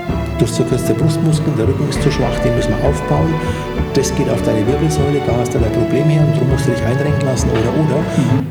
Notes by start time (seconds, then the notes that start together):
Already playing: F5
0.08 A1 C#3 E3 G3 E4 E5, taiko, reverse cymbal
0.39 A1 E3 A3, taiko mid
0.70 A1 G3 C#4
1.01 A1 E3, taiko low-mid
1.32 A1 C#3, taiko mid
1.64 A1 F#3, taiko low
1.94 D2 D3 F#3 D4 F#4 A4 D5, concert bass drum, taiko, crash, sub drop
2.25 B3
2.55 D2 F#3 A3
2.85 D2 D3 B3 B4, taiko
3.15 D2 A3, taiko low
3.46 D2 F#3, taiko low
3.76 D2 D3 F#3 A3 A4, taiko
4.36 D2 F#3 D4 D5
4.66 D2 D3 F#4 F#5, taiko
4.98 D2 A3, taiko low
5.27 D2 F#3, taiko low
5.55 A1 C#3 E3 E4 A4 C#5 E5, taiko
6.18 A1 E3
6.47 A1 C#3 F#3 C#4 C#5, taiko
6.78 A1 E3 A3, taiko low
7.08 A1 E3 G3, taiko low
7.38 A1 C#3 F#3 A3 A4, taiko
7.99 A1 E3 E4 E5
8.29 A1 C#3 E3 A4 A5, taiko low-mid